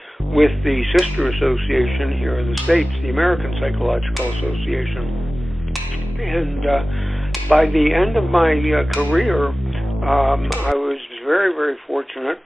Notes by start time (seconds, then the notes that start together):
0.19 G1
0.99 finger snap
1.78 C2
2.58 finger snap
3.37 A1
4.17 finger snap
4.96 E1
5.76 finger snap
6.55 G1
7.35 finger snap
8.14 C2
8.93 finger snap
9.73 A1
10.52 finger snap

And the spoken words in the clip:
with the sister association here in the States, the American Psychological Association. And uh, by the end of my uh, career, um, I was very, very fortunate.